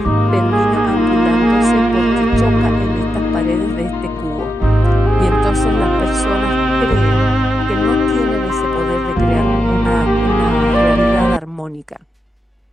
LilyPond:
<<
  \new Staff \with { instrumentName = "Glockenspiel" } { \time 5/4 \key bes \mixolydian \tempo 4 = 132 d'''4. r2. r8 | r1 r4 | r1 r4 | r2. r8 c'''4. |
r2 r8 d'''4. r4 | }
  \new Staff \with { instrumentName = "Flugelhorn" } { \time 5/4 \key bes \mixolydian ees'8 f'8 aes'8 aes'16 g'16 f'4 aes'8 f'4 r8 | r1 r4 | ees'8 f'8 aes'8 aes'8 g'8 f'8 ees'4. r8 | r1 r4 |
f'8 g'8 bes'8 bes'8 g'8 aes'8 bes'8 d''8 d''8 c''8 | }
  \new Staff \with { instrumentName = "Harp" } { \time 5/4 \key bes \mixolydian bes8 f'4 ees'8 aes'4 bes8 f'8 bes8 g'8 | bes8 f'4 ees'8 aes'4 bes8 f'8 bes8 g'8 | c'8 g'4 ees'8 g'4 c'8 g'8 c'8 g'8 | c'8 g'4 ees'8 g'4 c'8 g'8 c'8 g'8 |
bes8 f'4 d'8 g'4 bes8 f'8 bes8 g'8 | }
  \new Staff \with { instrumentName = "String section" } { \time 5/4 \key bes \mixolydian << { <bes, ees'>1~ <bes, ees'>4~ | <bes, ees'>1~ <bes, ees'>4 | <c ees'>1~ <c ees'>4~ | <c ees'>1~ <c ees'>4 |
<f g'>1~ <f g'>4 | } \\ { aes1~ aes4~ | aes1~ aes4 | bes1~ bes4 | c'1~ c'4 |
bes1~ bes4 | } >> }
  \new Staff \with { instrumentName = "Viola" } { \time 5/4 \key bes \mixolydian bes1~ bes4~ | bes1~ bes8 r8 | c'1~ c'4~ | c'1~ c'4 |
bes1~ bes4 | }
  \new Staff \with { instrumentName = "Upright bass" } { \clef bass \time 5/4 \key bes \mixolydian aes,,1~ aes,,4 | aes,,1~ aes,,4 | aes,,1~ aes,,4 | aes,,1~ aes,,4 |
aes,,1~ aes,,4 | }
>>